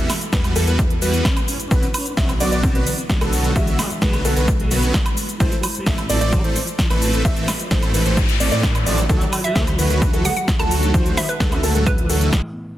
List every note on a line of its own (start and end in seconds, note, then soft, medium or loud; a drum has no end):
0.10 snare medium
0.10 open hi-hat loud
0.10 high woodblock medium
0.10 shaker medium
0.21 closed hi-hat soft
0.21 shaker soft
0.33 0.53 E2 loud
0.33 0.53 E3 medium
0.33 0.53 G3 medium
0.33 0.53 B3 medium
0.33 0.53 F#4 medium
0.33 0.53 B4 medium
0.33 kick loud
0.33 snare loud
0.33 closed hi-hat medium
0.33 shaker soft
0.44 closed hi-hat soft
0.44 high woodblock medium
0.44 shaker soft
0.56 0.65 E2 medium
0.56 0.64 E3 medium
0.56 0.64 G3 medium
0.56 0.65 B3 medium
0.56 0.64 F#4 medium
0.56 0.64 A4 loud
0.56 0.65 A4 loud
0.56 open hi-hat loud
0.56 shaker medium
0.67 1.00 E2 loud
0.67 0.81 E3 medium
0.67 0.81 G3 medium
0.67 0.81 B3 medium
0.67 0.81 F#4 medium
0.67 0.81 B4 medium
0.67 closed hi-hat soft
0.67 shaker soft
0.79 kick loud
0.79 closed hi-hat medium
0.79 shaker soft
0.90 closed hi-hat soft
1.02 1.22 E2 loud
1.02 1.24 E3 medium
1.02 1.24 G3 medium
1.02 1.24 B3 medium
1.02 1.24 F#4 medium
1.02 1.24 B4 medium
1.02 open hi-hat loud
1.02 shaker medium
1.14 closed hi-hat soft
1.14 shaker soft
1.25 kick loud
1.25 snare loud
1.25 closed hi-hat medium
1.25 shaker soft
1.37 closed hi-hat soft
1.37 high woodblock medium
1.37 shaker soft
1.48 open hi-hat loud
1.48 shaker medium
1.60 closed hi-hat soft
1.60 shaker soft
1.71 1.83 B1 medium
1.71 1.85 D3 medium
1.71 1.85 F#3 medium
1.71 1.85 B3 medium
1.71 1.85 F#4 medium
1.71 1.85 B4 medium
1.71 1.85 B4 loud
1.71 kick loud
1.71 closed hi-hat medium
1.71 shaker soft
1.83 closed hi-hat soft
1.83 shaker soft
1.94 open hi-hat loud
1.94 high woodblock medium
1.94 shaker medium
2.06 closed hi-hat soft
2.06 shaker soft
2.17 2.38 B1 loud
2.17 2.31 D3 medium
2.17 2.31 F#3 medium
2.17 2.31 B3 medium
2.17 2.31 F#4 medium
2.17 2.31 E5 medium
2.17 kick loud
2.17 snare loud
2.17 closed hi-hat medium
2.17 shaker soft
2.29 closed hi-hat soft
2.29 high woodblock medium
2.29 shaker soft
2.40 2.50 B1 loud
2.40 2.50 D3 loud
2.40 2.50 F#3 medium
2.40 2.50 B3 medium
2.40 2.50 F#4 medium
2.40 2.50 D5 loud
2.40 open hi-hat medium
2.40 shaker medium
2.52 2.73 B1 loud
2.52 2.72 D3 medium
2.52 2.72 F#3 medium
2.52 2.72 B3 medium
2.52 2.72 F#4 medium
2.52 2.72 D5 loud
2.52 closed hi-hat soft
2.52 shaker soft
2.63 kick loud
2.63 closed hi-hat medium
2.63 shaker soft
2.75 2.87 B1 loud
2.75 2.89 D3 medium
2.75 2.89 F#3 medium
2.75 2.89 B3 medium
2.75 2.89 F#4 medium
2.75 2.89 B4 medium
2.75 closed hi-hat soft
2.87 open hi-hat loud
2.87 shaker medium
2.98 closed hi-hat soft
2.98 shaker soft
3.10 kick loud
3.10 snare loud
3.10 closed hi-hat medium
3.10 shaker soft
3.21 3.53 B1 medium
3.21 3.53 D3 medium
3.21 3.53 F#3 medium
3.21 3.53 B3 medium
3.21 3.53 F#4 medium
3.21 3.53 A4 medium
3.21 3.53 A4 loud
3.21 closed hi-hat soft
3.21 high woodblock medium
3.21 shaker soft
3.33 open hi-hat medium
3.33 shaker medium
3.44 closed hi-hat soft
3.44 shaker soft
3.56 3.76 B1 loud
3.56 3.78 D3 medium
3.56 3.78 F#3 medium
3.56 3.78 B3 medium
3.56 3.78 F#4 medium
3.56 3.78 E5 loud
3.56 kick loud
3.56 closed hi-hat medium
3.56 shaker soft
3.67 closed hi-hat soft
3.67 shaker soft
3.79 snare medium
3.79 open hi-hat loud
3.79 high woodblock medium
3.79 shaker medium
3.90 closed hi-hat soft
3.90 shaker soft
4.02 4.23 B1 loud
4.02 4.22 D3 medium
4.02 4.22 F#3 medium
4.02 4.22 B3 medium
4.02 4.22 F#4 medium
4.02 4.22 B4 medium
4.02 kick loud
4.02 snare loud
4.02 closed hi-hat medium
4.02 shaker soft
4.13 closed hi-hat soft
4.13 high woodblock medium
4.13 shaker soft
4.25 4.34 B1 loud
4.25 4.34 D3 medium
4.25 4.34 F#3 medium
4.25 4.34 B3 medium
4.25 4.34 F#4 medium
4.25 4.34 A4 loud
4.25 open hi-hat medium
4.25 shaker medium
4.36 4.69 B1 loud
4.36 4.50 D3 medium
4.36 4.50 F#3 medium
4.36 4.50 B3 medium
4.36 4.50 F#4 medium
4.36 4.50 B4 medium
4.36 closed hi-hat soft
4.36 shaker soft
4.48 kick loud
4.48 closed hi-hat medium
4.48 shaker soft
4.60 closed hi-hat soft
4.71 4.91 B1 loud
4.71 4.93 D3 medium
4.71 4.93 F#3 medium
4.71 4.93 B3 medium
4.71 4.93 F#4 medium
4.71 4.93 B4 medium
4.71 open hi-hat loud
4.71 shaker medium
4.83 closed hi-hat soft
4.83 shaker soft
4.94 kick loud
4.94 snare loud
4.94 closed hi-hat medium
4.94 shaker soft
5.06 closed hi-hat soft
5.06 high woodblock medium
5.06 shaker soft
5.17 open hi-hat medium
5.17 shaker medium
5.29 closed hi-hat soft
5.29 shaker soft
5.40 5.52 A1 loud
5.40 5.54 E3 medium
5.40 5.54 A3 medium
5.40 5.54 C4 medium
5.40 5.54 A4 medium
5.40 5.54 C5 medium
5.40 kick loud
5.40 closed hi-hat medium
5.40 shaker soft
5.52 closed hi-hat soft
5.52 shaker soft
5.63 open hi-hat loud
5.63 high woodblock medium
5.63 shaker medium
5.75 closed hi-hat soft
5.75 shaker soft
5.86 6.07 A1 loud
5.86 6.00 E3 medium
5.86 6.00 A3 medium
5.86 6.00 C4 medium
5.86 6.00 A4 medium
5.86 6.00 E5 medium
5.86 kick loud
5.86 snare loud
5.86 closed hi-hat medium
5.86 shaker soft
5.98 closed hi-hat soft
5.98 high woodblock medium
5.98 shaker soft
6.09 6.19 A1 medium
6.09 6.19 E3 medium
6.09 6.19 A3 medium
6.09 6.19 C4 medium
6.09 6.19 A4 medium
6.09 6.19 D5 loud
6.09 open hi-hat medium
6.09 shaker medium
6.21 6.42 A1 loud
6.21 6.41 E3 medium
6.21 6.41 A3 medium
6.21 6.41 C4 medium
6.21 6.41 A4 medium
6.21 6.41 D5 loud
6.21 closed hi-hat soft
6.21 shaker soft
6.33 kick loud
6.33 closed hi-hat medium
6.33 shaker soft
6.44 6.56 A1 loud
6.44 6.58 E3 medium
6.44 6.58 A3 medium
6.44 6.58 C4 medium
6.44 6.58 A4 medium
6.44 6.58 C5 medium
6.44 closed hi-hat soft
6.56 open hi-hat loud
6.56 shaker medium
6.67 closed hi-hat soft
6.67 shaker soft
6.79 kick loud
6.79 snare loud
6.79 closed hi-hat medium
6.79 shaker soft
6.90 7.23 A1 loud
6.90 7.22 E3 medium
6.90 7.22 A3 medium
6.90 7.22 C4 medium
6.90 7.22 A4 medium
6.90 7.22 B4 loud
6.90 closed hi-hat soft
6.90 high woodblock medium
6.90 shaker soft
7.02 open hi-hat medium
7.02 shaker medium
7.13 closed hi-hat soft
7.13 shaker soft
7.25 7.45 A1 loud
7.25 7.47 E3 loud
7.25 7.47 A3 medium
7.25 7.47 C4 medium
7.25 7.47 A4 medium
7.25 7.47 E5 loud
7.25 kick loud
7.25 closed hi-hat medium
7.25 noise sweep medium
7.25 shaker soft
7.37 closed hi-hat soft
7.37 shaker soft
7.48 snare medium
7.48 open hi-hat loud
7.48 high woodblock medium
7.48 shaker medium
7.60 closed hi-hat soft
7.60 shaker soft
7.71 7.92 A1 loud
7.71 7.91 E3 medium
7.71 7.91 A3 medium
7.71 7.91 C4 medium
7.71 7.91 A4 medium
7.71 7.91 C5 medium
7.71 kick loud
7.71 snare loud
7.71 closed hi-hat medium
7.71 shaker soft
7.83 closed hi-hat soft
7.83 high woodblock medium
7.83 shaker soft
7.94 8.03 A1 loud
7.94 8.03 E3 medium
7.94 8.03 A3 medium
7.94 8.03 C4 medium
7.94 8.03 A4 medium
7.94 8.03 B4 loud
7.94 open hi-hat medium
7.94 shaker medium
8.06 8.38 A1 loud
8.06 8.19 E3 medium
8.06 8.20 A3 medium
8.06 8.20 C4 medium
8.06 8.19 A4 medium
8.06 8.19 C5 medium
8.06 8.20 C5 medium
8.06 closed hi-hat soft
8.06 shaker soft
8.17 kick loud
8.17 closed hi-hat medium
8.17 shaker soft
8.29 closed hi-hat soft
8.29 shaker soft
8.40 8.50 A1 medium
8.40 8.50 E3 medium
8.40 8.50 A3 medium
8.40 8.50 C4 medium
8.40 8.50 A4 medium
8.40 8.50 D5 medium
8.40 open hi-hat loud
8.40 shaker medium
8.52 8.84 A2 loud
8.52 8.66 E3 loud
8.52 8.66 A3 medium
8.52 8.66 C4 medium
8.52 8.66 A4 medium
8.52 8.66 D5 loud
8.52 closed hi-hat soft
8.52 shaker soft
8.63 kick loud
8.63 snare loud
8.63 closed hi-hat medium
8.63 shaker soft
8.75 closed hi-hat soft
8.75 high woodblock medium
8.75 shaker soft
8.86 9.07 A1 loud
8.86 9.00 E3 medium
8.86 9.00 A3 medium
8.86 9.00 C4 medium
8.86 9.00 A4 medium
8.86 9.00 D5 medium
8.86 open hi-hat medium
8.86 shaker medium
8.98 closed hi-hat soft
8.98 shaker soft
9.09 9.21 D2 loud
9.09 9.23 D3 medium
9.09 9.23 F#3 medium
9.09 9.23 A3 medium
9.09 9.23 F#4 medium
9.09 9.23 A4 medium
9.09 kick loud
9.09 closed hi-hat medium
9.09 shaker soft
9.21 closed hi-hat soft
9.21 shaker soft
9.33 open hi-hat loud
9.33 high woodblock medium
9.33 shaker medium
9.44 9.52 E5 medium
9.44 closed hi-hat soft
9.44 shaker soft
9.55 9.76 D2 loud
9.55 9.69 D3 medium
9.55 9.70 F#3 medium
9.55 9.69 A3 medium
9.55 9.70 F#4 medium
9.55 9.69 C5 medium
9.55 9.63 E5 medium
9.55 kick loud
9.55 snare loud
9.55 closed hi-hat medium
9.55 shaker soft
9.67 closed hi-hat soft
9.67 high woodblock medium
9.67 shaker soft
9.79 9.88 D2 loud
9.79 9.89 D3 loud
9.79 9.89 F#3 medium
9.79 9.88 A3 medium
9.79 9.89 F#4 medium
9.79 9.88 B4 loud
9.79 9.89 B4 loud
9.79 open hi-hat medium
9.79 shaker medium
9.90 10.11 D2 loud
9.90 10.11 D3 medium
9.90 10.11 F#3 medium
9.90 10.11 A3 medium
9.90 10.11 F#4 medium
9.90 10.11 B4 loud
9.90 closed hi-hat soft
9.90 shaker soft
10.02 kick loud
10.02 closed hi-hat medium
10.02 shaker soft
10.13 10.25 D2 loud
10.13 10.27 D3 medium
10.13 10.27 F#3 medium
10.13 10.27 A3 medium
10.13 10.27 F#4 medium
10.13 10.27 A4 medium
10.13 closed hi-hat soft
10.25 10.32 F#5 medium
10.25 open hi-hat loud
10.25 shaker medium
10.37 10.44 F#5 medium
10.37 closed hi-hat soft
10.37 shaker soft
10.48 kick loud
10.48 snare loud
10.48 closed hi-hat medium
10.48 shaker soft
10.59 10.92 D2 loud
10.59 10.91 D3 medium
10.59 10.91 F#3 medium
10.59 10.91 A3 medium
10.59 10.91 F#4 medium
10.59 10.91 A4 loud
10.59 10.74 A5 medium
10.59 closed hi-hat soft
10.59 high woodblock medium
10.59 shaker soft
10.71 open hi-hat medium
10.71 shaker medium
10.83 closed hi-hat soft
10.83 shaker soft
10.94 11.14 D2 loud
10.94 11.16 D3 medium
10.94 11.16 F#3 medium
10.94 11.16 A3 medium
10.94 11.16 F#4 medium
10.94 11.16 C5 loud
10.94 kick loud
10.94 closed hi-hat medium
10.94 shaker soft
11.06 closed hi-hat soft
11.06 shaker soft
11.17 11.27 E5 loud
11.17 snare medium
11.17 open hi-hat loud
11.17 high woodblock medium
11.17 shaker medium
11.29 11.36 B4 medium
11.29 closed hi-hat soft
11.29 shaker soft
11.40 11.61 D2 loud
11.40 11.61 D3 medium
11.40 11.61 F#3 medium
11.40 11.61 A3 medium
11.40 11.61 F#4 medium
11.40 11.61 A4 medium
11.40 11.48 B4 medium
11.40 kick loud
11.40 snare loud
11.40 closed hi-hat medium
11.40 shaker soft
11.52 closed hi-hat soft
11.52 high woodblock medium
11.52 shaker soft
11.63 11.73 D2 medium
11.63 11.72 D3 medium
11.63 11.72 F#3 medium
11.63 11.72 A3 medium
11.63 11.72 F#4 medium
11.63 11.72 A4 loud
11.63 open hi-hat loud
11.63 shaker medium
11.75 12.07 D2 loud
11.75 11.89 D3 medium
11.75 11.89 F#3 medium
11.75 11.89 A3 medium
11.75 11.89 F#4 medium
11.75 11.89 A4 medium
11.75 closed hi-hat soft
11.75 shaker soft
11.86 12.01 B4 medium
11.86 kick loud
11.86 closed hi-hat medium
11.86 shaker soft
11.98 closed hi-hat soft
12.09 12.29 D2 medium
12.09 12.32 D3 medium
12.09 12.32 F#3 medium
12.09 12.32 A3 medium
12.09 12.32 F#4 medium
12.09 12.32 A4 medium
12.09 open hi-hat loud
12.09 shaker medium
12.21 closed hi-hat soft
12.21 shaker soft
12.33 kick loud
12.33 snare loud
12.33 closed hi-hat medium
12.33 shaker soft